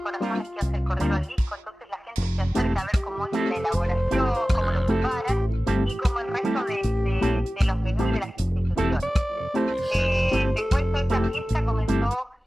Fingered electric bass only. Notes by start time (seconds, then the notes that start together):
0.62 C2
1.01 D2
2.17 F1
2.57 E1
3.73 F1
4.12 G1
4.50 F1
5.29 A1
5.68 G1
6.84 A1
7.23 A#1
7.61 A1
8.39 F1
8.78 E1
9.94 F1
10.33 G1
10.72 F1
11.50 A1
11.89 G1